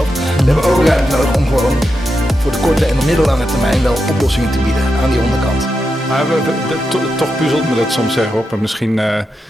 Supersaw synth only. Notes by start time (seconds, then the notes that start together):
0.03 A3 C4 F4 C5 D5
0.15 A3 C4 F4 C5 F5
0.39 A#3 D4 F4 C5 F5
0.63 A#3 D4 F4 C5 F5
0.75 A#3 D4 F4 C5 A#5
0.99 A#3 D4 F4 C5 G5
1.23 A#3 D4 F4 C5 F5
1.34 A#3 D4 F4 C5 F5
1.58 A#3 D4 F4 C5 G5
1.70 A#3 D4 F4 C5 A#5
1.82 A#3 D4 F4 C5 A#5
1.94 A#3 D4 F4 C5 D5
2.06 A#3 D4 F4 C5 F5
2.30 B3 D4 G4 D5 G5
2.53 B3 D4 G4 D5 G5
2.65 B3 D4 G4 D5 G5
2.89 B3 D4 G4 D5 A5
3.13 B3 D4 G4 D5 G5
3.25 B3 D4 G4 D5 G5
3.49 B3 D4 G4 D5 A5
3.61 B3 D4 G4 D5 G5
3.72 B3 D4 G4 D5 G5
3.84 B3 D4 G4 D5 F5
3.96 B3 D4 G4 D5 G5
4.20 C4 E4 G4 E5 G5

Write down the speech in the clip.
hoofd. We hebben ook ruimte nodig om gewoon voor de korte en de middellange termijn wel oplossingen te bieden aan die onderkant. Maar we, toch puzzelt me dat soms erop. En misschien uh,